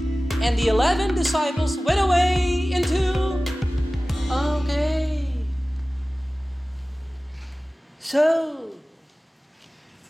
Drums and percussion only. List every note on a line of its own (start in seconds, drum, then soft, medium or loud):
0.31 snare loud
0.31 clap medium
0.47 kick medium
0.62 kick medium
1.10 cross-stick medium
1.25 snare loud
1.25 clap medium
1.89 kick loud
2.36 kick medium
2.83 snare loud
2.83 clap medium
2.99 kick medium
3.15 kick medium
3.46 snare loud
3.46 clap medium
3.62 kick medium
3.62 cross-stick medium
3.78 kick medium
3.94 kick medium
4.10 kick loud
4.10 crash medium